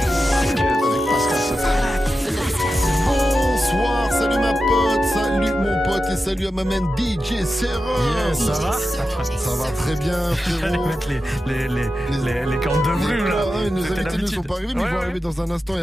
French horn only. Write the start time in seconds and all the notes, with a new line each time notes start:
0.08 C#4
0.58 C#4
1.07 D4
1.57 C#4
2.09 C#4
2.59 C#4
3.10 D4
3.61 C#4
4.11 C#4
4.60 C#4
5.11 C#4
5.63 C#4
6.66 C#4
6.92 C#4
7.16 G#3
7.41 G#3
7.66 F3
7.91 F3
8.15 F3
8.40 F3
8.65 F#3
9.14 G#3
9.66 A3
9.92 F#3
10.19 F3
10.70 A3
10.83 F#3
10.95 A3
11.08 F#3
11.20 B3
11.32 G#3
11.46 B3
11.57 G#3
11.70 G#3
11.82 F3
11.94 G#3
12.07 F3
12.20 G#3
12.32 F3
12.45 G#3
12.56 F3
12.70 A3
12.81 F#3
12.95 A3
13.07 F#3
13.20 G#3
13.32 F3
13.46 G#3
13.58 F3
13.71 F#3
13.84 A3
13.96 F#3
14.10 A3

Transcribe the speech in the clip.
Move Rap Club. Avec Pascal Sefran. Bonsoir, salut ma pote, salut mon pote et salut à ma main DJ. Yes, ça va Ça va très bien, frérot. mettre les, les, les, les, les cornes de brume, là. Nos invités ne sont pas arrivés, mais ils vont arriver dans un instant, il n'y